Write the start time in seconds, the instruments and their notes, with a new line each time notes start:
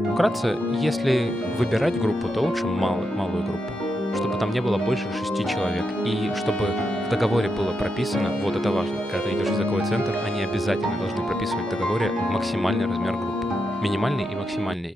0.05 felt piano A#1 F5, ambient pad A#3 F4 C#5, violin F4
0.26 felt piano C#5
0.42 felt piano F4, violin G#4
0.60 felt piano A#3
0.74 violin A#4
0.93 felt piano C#5
1.09 felt piano F4 C#5
1.27 felt piano A#3
1.41 felt piano F2 D#5
1.61 felt piano C#5
1.77 felt piano F4
1.93 felt piano A#3
2.10 violin G4
2.28 felt piano C#5
2.43 felt piano F4 C#5, violin F4
2.62 felt piano A#3
2.77 felt piano C2 C5, ambient pad G3 D#4 D#5, violin D#4
2.95 felt piano D#5
3.11 felt piano D#4
3.29 felt piano G3
3.46 violin G4
3.62 felt piano D#5
3.80 felt piano D#4 A#4
3.96 felt piano G3
4.13 felt piano G2 C5, violin F4
4.30 felt piano D#5
4.46 felt piano D#4, violin D#4
4.63 felt piano G3
4.79 violin G4, felt piano D#5
4.96 felt piano D#5
5.12 felt piano D#4, violin C5
5.29 felt piano G3
5.44 felt piano C2 F#5, ambient pad G#3, violin A#4
5.61 felt piano D#5
5.79 felt piano D#4, violin G#4
5.95 felt piano G#3
6.12 violin F#4
6.29 felt piano D#5
6.45 felt piano D#4 D#5
6.61 felt piano G#3
6.77 felt piano C2 F5
6.95 felt piano D#5
7.12 felt piano D#4
7.30 felt piano G#3
7.46 violin G#4
7.62 felt piano D#5
7.78 felt piano D#4 D#5
7.95 felt piano G#3
8.12 felt piano C#2 C#5, ambient pad F4 D#5, violin A#4
8.29 felt piano D#5
8.47 felt piano F4, violin G#4
8.63 felt piano G#3
8.82 violin A#4
8.97 felt piano D#5
9.12 felt piano F4 C5
9.30 felt piano G#3
9.46 felt piano G#2 C#5, violin G#4
9.63 felt piano D#5
9.80 felt piano F4 G5
9.97 felt piano G#3 F5
10.14 felt piano D#5
10.32 felt piano D#5
10.49 felt piano F4
10.66 felt piano G#3
10.80 felt piano A#1 A#5, ambient pad A#3 C#5, violin G4
10.99 felt piano C#5
11.15 violin F4, felt piano F4
11.33 felt piano A#3
11.51 violin G4, felt piano A#5
11.67 felt piano C#5
11.82 felt piano F4 C6
12.00 felt piano A#3 A#5
12.16 felt piano F2 G#5, violin F4
12.36 felt piano C#5
12.52 violin D#4, felt piano F4
12.68 felt piano A#3
12.87 violin F4
13.02 felt piano C#5
13.18 felt piano F4
13.33 felt piano A#3
13.50 felt piano C2 G5, ambient pad G3 D#4 D#5
13.66 felt piano D#5
13.83 felt piano D#4
13.99 felt piano G3
14.18 felt piano D#5
14.23 violin D#4
14.34 felt piano D#5
14.52 felt piano D#4
14.67 felt piano G3